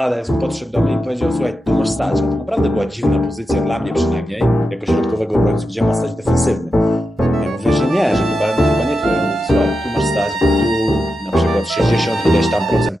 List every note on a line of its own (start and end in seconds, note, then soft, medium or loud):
0.29 0.49 D2 soft
0.29 0.48 D3 soft
0.29 0.48 F3 soft
0.29 0.49 A3 soft
0.29 0.49 E4 soft
0.75 0.95 A1 medium
0.75 0.95 A1 soft
0.75 0.95 A2 soft
0.75 0.95 D3 soft
0.75 0.95 F3 soft
0.75 0.95 A3 soft
0.75 0.95 E4 soft
1.20 1.41 D2 soft
1.20 1.41 D2 medium
1.20 1.41 D3 soft
1.20 1.41 F3 soft
1.20 1.41 A3 soft
1.20 1.41 E4 soft
1.66 1.86 A1 soft
1.66 1.86 A1 medium
1.66 1.86 A2 soft
1.66 1.86 D3 soft
1.66 1.86 F3 soft
1.66 1.86 A3 soft
1.66 1.86 E4 soft
1.90 2.11 C2 soft
1.95 2.01 B1 soft
2.01 2.07 C2 soft
2.06 2.13 C#2 soft
2.11 2.32 D2 soft
2.11 2.32 D3 soft
2.11 2.31 G3 soft
2.11 2.32 A#3 soft
2.11 2.32 G4 soft
2.57 2.77 D2 medium
2.57 2.78 D2 medium
2.57 2.77 D3 soft
2.57 2.77 G3 soft
2.57 2.77 A#3 soft
2.57 2.77 G4 soft
3.03 3.23 D2 medium
3.03 3.24 D2 medium
3.03 3.23 D3 medium
3.03 3.23 G3 soft
3.03 3.23 A#3 soft
3.03 3.23 G4 soft
3.49 3.69 D2 soft
3.49 3.69 D2 medium
3.49 3.69 D3 soft
3.49 3.69 G3 soft
3.49 3.69 A#3 soft
3.49 3.69 G4 soft
3.73 3.95 D2 soft
3.79 3.85 C#2 soft
3.84 3.90 D2 soft
3.90 3.96 D#2 soft
3.95 4.15 E2 soft
3.95 4.15 E2 medium
3.95 4.15 E3 soft
3.95 4.15 G3 soft
3.95 4.15 A#3 soft
3.95 4.15 G4 soft
4.41 4.61 A#1 medium
4.41 4.61 A#2 medium
4.41 4.61 E3 soft
4.41 4.61 G3 soft
4.41 4.61 A#3 soft
4.41 4.61 G4 medium
4.88 5.07 E2 medium
4.88 5.08 E2 medium
4.88 5.07 E3 medium
4.88 5.07 G3 soft
4.88 5.07 A#3 soft
4.88 5.08 G4 medium
5.34 5.54 A#1 medium
5.34 5.54 A#1 soft
5.34 5.54 A#2 medium
5.34 5.54 E3 soft
5.34 5.54 G3 soft
5.34 5.54 A#3 soft
5.34 5.54 G4 soft
5.80 6.00 A1 medium
5.80 6.00 A2 medium
5.80 6.00 E3 soft
5.80 6.00 A3 soft
5.80 6.00 C#4 soft
5.80 6.00 A4 medium
6.26 6.46 E1 medium
6.26 6.46 E2 medium
6.26 6.46 E3 soft
6.26 6.46 A3 soft
6.26 6.46 C#4 soft
6.26 6.46 A4 medium
6.73 6.92 A1 medium
6.73 6.92 A2 medium
6.73 6.92 E3 soft
6.73 6.92 A3 soft
6.73 6.92 C#4 soft
6.73 6.92 A4 medium
7.19 7.39 E1 medium
7.19 7.39 E2 medium
7.19 7.39 E3 soft
7.19 7.39 A3 soft
7.19 7.39 C#4 soft
7.19 7.39 A4 medium
7.19 7.26 C#5 medium
7.33 7.43 E5 soft
7.46 7.55 C#5 medium
7.65 7.85 D2 medium
7.65 7.85 D2 soft
7.65 7.85 D3 medium
7.65 7.85 E3 soft
7.65 7.85 A3 soft
7.65 7.85 D4 soft
7.65 7.85 F4 medium
7.65 7.77 D5 medium
7.65 9.51 A5 medium
7.79 7.84 E5 medium
7.89 8.00 D5 medium
8.11 8.31 A1 soft
8.11 8.32 A1 soft
8.11 8.31 A2 soft
8.11 8.31 E3 soft
8.11 8.31 A3 soft
8.11 8.31 D4 soft
8.11 8.31 F4 soft
8.11 8.54 E5 medium
8.57 8.77 D2 medium
8.57 8.77 D3 medium
8.57 8.77 E3 soft
8.57 8.77 A3 soft
8.57 8.77 D4 soft
8.57 8.77 F4 medium
8.57 9.05 E5 medium
9.03 9.23 A1 soft
9.03 9.23 A2 soft
9.03 9.23 E3 soft
9.03 9.23 A3 soft
9.03 9.23 D4 soft
9.03 9.23 F4 soft
9.03 9.46 F5 medium
9.48 9.69 D2 medium
9.48 9.69 D3 medium
9.48 9.69 G3 soft
9.48 9.69 A#3 soft
9.48 9.69 G4 medium
9.48 9.97 G5 medium
9.48 11.32 A#5 medium
9.96 10.15 D2 soft
9.96 10.16 D2 soft
9.96 10.16 D3 soft
9.96 10.15 G3 soft
9.96 10.15 A#3 soft
9.96 10.16 G4 soft
9.96 10.84 A#5 medium
10.41 10.61 D2 medium
10.41 10.62 D2 medium
10.41 10.61 D3 medium
10.41 10.61 G3 medium
10.41 10.61 A#3 soft
10.41 10.61 G4 medium
10.88 11.07 D2 soft
10.88 11.07 D3 soft
10.88 11.07 G3 soft
10.88 11.07 A#3 soft
10.88 11.07 G4 soft
11.33 11.52 E2 medium
11.33 11.52 E3 medium
11.33 11.52 G3 soft
11.33 11.52 A#3 soft
11.33 11.52 G4 medium
11.33 11.39 C#5 medium
11.33 12.89 A#5 medium
11.46 11.56 D5 medium
11.70 11.79 E5 medium
11.79 11.99 A#1 soft
11.79 11.99 A#2 soft
11.79 11.98 E3 soft
11.79 11.99 G3 soft
11.79 11.99 A#3 soft
11.79 11.99 G4 soft
11.79 12.22 G5 medium
12.25 12.44 E2 medium
12.25 12.44 E3 medium
12.25 12.44 G3 soft
12.25 12.44 A#3 soft
12.25 12.44 G4 medium
12.25 12.57 A#5 medium
12.60 12.89 A5 medium
12.71 12.89 A#1 soft
12.71 12.89 A#2 soft
12.71 12.89 E3 soft
12.71 12.89 G3 soft
12.71 12.89 A#3 soft
12.71 12.89 G4 soft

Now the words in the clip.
Adams podszedł do mnie i powiedział, słuchaj, tu masz stać. A to naprawdę była dziwna pozycja, dla mnie przynajmniej, jako środkowego obrońcy, gdzie ma stać defensywny. Ja mówię, że nie, że chyba, chyba nie tutaj. On mówi, słuchaj, tu masz stać, bo tu na przykład 60 ileś tam procent